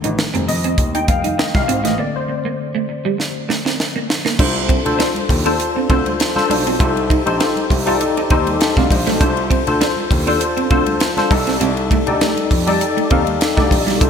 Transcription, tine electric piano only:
Already playing: D#3 G3 A3 D4
0.48 D#5
0.95 G5
1.09 F5
1.39 D#5
1.55 F5
1.85 D#5
1.98 D3 A3 C4 D5
2.16 C5
4.39 D4 F4 A4 C5
4.85 D4 F4 A4 C5
5.45 D4 F4 A4 C5
5.89 D4 F4 A4 C5
6.35 D4 F4 A4 C5
6.79 D#4 G4 A4 C5
7.26 D#4 G4 A4 C5
7.86 D#4 G4 A4 D5
8.30 D#4 G4 A4 C5
8.61 F5 A5
8.77 D5 F5
8.91 C5 D#5
9.07 A4 C5
9.20 D4 F4 A4 C5
9.67 D4 F4 A4 C5
10.27 D4 F4 A4 C5
10.70 D4 F4 A4 C5
11.17 D4 F4 A4 C5
11.30 D#4 G4 A4 D5
12.07 D#4 G4 A4 D5
12.67 D#4 G4 A4 D5
13.10 D#4 G4 A4 F5
13.56 D#4 G4 A4 D5
14.00 D4 F4 A4 C5

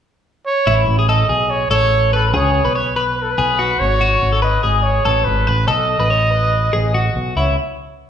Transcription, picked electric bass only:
0.67 A1
0.87 A1
1.29 B1
1.71 A1
2.33 C#2
2.65 B1
3.38 B1
3.80 G#1
4.22 G#1
4.63 G#1
5.06 A1
5.27 G#1
5.47 A1
5.68 B1
5.99 A1
6.73 A1
7.16 B1
7.36 C#2

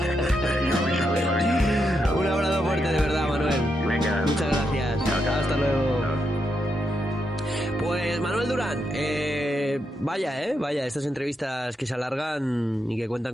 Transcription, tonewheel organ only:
Already playing: F3 C#4 G#4 C5
2.05 D#3 G3 A#3 G4
5.05 D#3 G#3 C4 F4

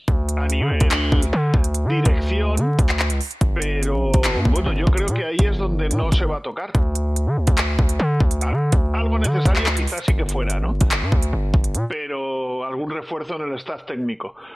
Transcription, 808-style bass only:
0.08 D2
0.60 D3
0.70 D2
0.81 D2
1.12 D2
1.33 D3
1.54 D2
1.85 D3
2.06 D2
2.58 D3
2.79 D2
3.10 C#2
3.41 G1
3.93 A#1
4.04 G1
4.14 G1
4.35 G2
4.45 D2
4.66 G1
4.87 G1
5.08 A#2
5.39 G1
5.91 A#2
6.02 G1
6.12 G1
6.75 D2
7.27 D3
7.37 D2
7.47 D2
7.79 D2
8.00 D3
8.20 D2
8.52 D3
8.72 D2
9.25 D3
9.45 D2
9.77 C#2
10.08 G1
10.60 A#1
10.70 G1
10.81 G1
11.02 G2
11.12 D2
11.33 G1
11.54 G1
11.75 A#2

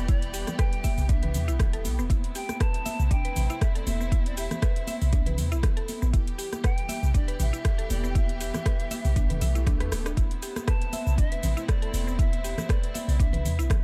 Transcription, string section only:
Already playing: E3 G3 B3 G4
2.10 A3 C4 E4
6.14 E3 G3 B3 G4
10.17 A3 C4 E4

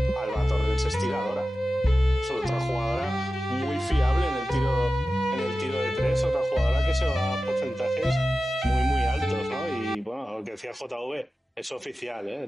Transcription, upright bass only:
0.36 C2
0.95 G2
1.84 C2
2.44 C2
3.02 G2
3.92 C2
4.50 C2
5.09 G2
5.99 C2
6.57 C2
7.17 G2
8.05 C2
8.64 C2
9.23 G2

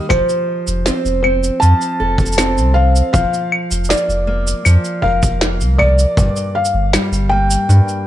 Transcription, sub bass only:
0.10 F1
0.67 F1
1.05 F1
1.62 F2
2.00 F1
2.57 C2
3.14 F1
3.71 F1
4.08 F1
4.66 F2
5.02 F1
5.60 C2
6.17 G1
6.74 G1
7.12 G1
7.69 G2

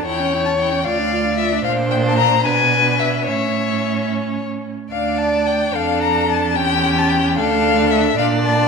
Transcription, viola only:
0.07 E4
0.20 C#4
0.34 E4
0.46 C#4
0.59 E4
0.73 C#4
0.85 F4
0.98 D4
1.12 F4
1.25 D4
1.38 F4
1.52 D4
1.66 D4
2.46 D4
3.28 C#4
4.92 D4
5.74 D4
6.55 C#4
7.36 D4
8.17 D4

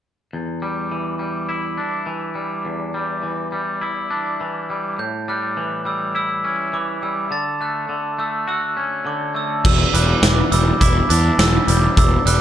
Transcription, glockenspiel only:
4.99 G6
5.29 F#6
5.87 E6
6.16 E6
6.74 D6
7.03 E6
7.32 A6
7.62 F#6
8.20 E6
8.49 E6
9.07 D6
9.36 E6
9.65 E6
9.94 F#6
10.23 D6
10.52 E6
10.81 D6
11.39 E6
11.98 E6
12.27 F#6

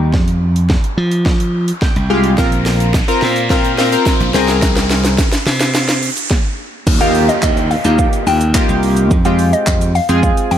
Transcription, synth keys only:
Already playing: G3 D#4 G4
1.82 G5
2.10 G#3 F4 G4 F5
2.38 C4 F4 A#4
3.08 C4 F4 A#4
3.50 C4 F4 A#4
3.78 C4 F4 A#4
3.92 C4 F4 A#4
4.34 C4 G#4 A#4
7.00 A#3 D#4 F4 G4
7.85 A#3 D#4 F4 G4
8.55 A#3 D#4 F4 G4
9.25 G#3 C4 F4 G4
10.09 G#3 C4 F4 G#4

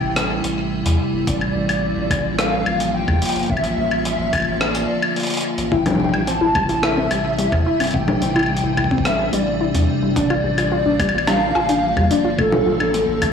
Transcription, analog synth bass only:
Already playing: A1
0.44 A1
0.86 E2
1.13 G1
1.27 A1
1.55 A1
1.97 A1
2.66 A1
3.08 E2
3.36 G1
3.50 A1
3.77 A1
4.19 A1
5.58 A1
5.72 A1
6.00 A1
6.41 A1
7.11 A1
7.52 E2
7.80 G1
7.94 A1
8.22 A1
8.64 A1
9.33 A1
9.75 E2
10.02 G1
10.16 A1
10.44 A1
10.86 A1
11.55 A1
11.97 E2
12.25 G1
12.38 A1
12.66 A1
13.08 A1

